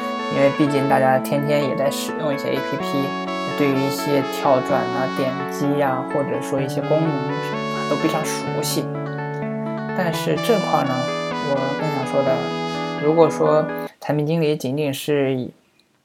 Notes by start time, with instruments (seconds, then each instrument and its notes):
Already playing: clean electric guitar A3 B3 E4 A4 C#5, trumpet C#5
0.19 clean electric guitar A4
0.43 clean electric guitar B4
0.55 clean electric guitar C#5
0.67 clean electric guitar E4, trumpet A4
0.90 clean electric guitar A3
1.14 clean electric guitar E4
1.38 clean electric guitar A4
1.62 clean electric guitar C#5
1.85 clean electric guitar B3
2.09 clean electric guitar A4
2.33 clean electric guitar C#5
2.55 clean electric guitar E4, trumpet B4
2.79 clean electric guitar F#3, trumpet C#5
3.04 clean electric guitar C#4
3.27 clean electric guitar E4, trumpet C#5
3.51 clean electric guitar A4
3.74 clean electric guitar C#4, trumpet A4
3.97 clean electric guitar E4, trumpet A4
4.21 trumpet G#4, clean electric guitar A4
4.45 clean electric guitar C#4, trumpet F#4
4.69 clean electric guitar F#3
4.92 clean electric guitar C#4
5.16 clean electric guitar D4
5.28 clean electric guitar E4
5.40 clean electric guitar A4
5.63 clean electric guitar C#4
5.87 clean electric guitar E4
6.10 clean electric guitar A4
6.34 clean electric guitar C#4
6.58 clean electric guitar D3
6.82 clean electric guitar C#4, trumpet G#4
7.05 clean electric guitar F#4, trumpet A4
7.29 clean electric guitar A4, trumpet B4
7.52 clean electric guitar A3, trumpet C#5
7.76 clean electric guitar F#4
8.00 clean electric guitar A4
8.24 clean electric guitar C#4, trumpet A4
8.47 clean electric guitar D3
8.71 clean electric guitar C#4
8.95 clean electric guitar E4
9.06 clean electric guitar F#4
9.18 clean electric guitar A4
9.42 clean electric guitar A3
9.66 clean electric guitar E4
9.77 clean electric guitar F#4
9.89 clean electric guitar A4
10.13 clean electric guitar E3, trumpet B4
10.37 clean electric guitar E3, trumpet D5
10.61 clean electric guitar B3
10.84 clean electric guitar D4, trumpet D5
11.08 clean electric guitar G#4
11.31 clean electric guitar B3, trumpet B4
11.55 clean electric guitar D4, trumpet B4
11.79 clean electric guitar G#4, trumpet A4
12.03 clean electric guitar B3, trumpet G#4
12.27 clean electric guitar E3
12.51 clean electric guitar B3
12.75 clean electric guitar D4
12.98 clean electric guitar G#4
13.22 clean electric guitar B3
13.46 clean electric guitar D4
13.69 clean electric guitar G#4